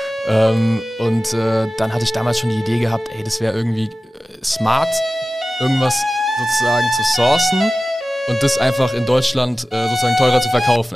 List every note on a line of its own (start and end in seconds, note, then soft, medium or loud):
0.00 0.47 C#5 medium
0.48 1.05 B4 medium
1.05 3.95 A4 medium
4.53 5.39 E5 medium
5.42 5.85 F#5 medium
5.85 6.28 G#5 medium
6.27 7.16 A5 medium
7.16 7.59 F#5 medium
7.61 8.04 E5 medium
8.03 9.27 C#5 medium
9.73 10.54 F#5 medium
10.56 10.76 G#5 medium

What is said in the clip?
Ähm, und äh, dann hatte ich damals schon die Idee gehabt, ey, das wäre irgendwie äh, smart, irgendwas sozusagen zu sourcen und das einfach in Deutschland äh, sozusagen teurer zu verkaufen.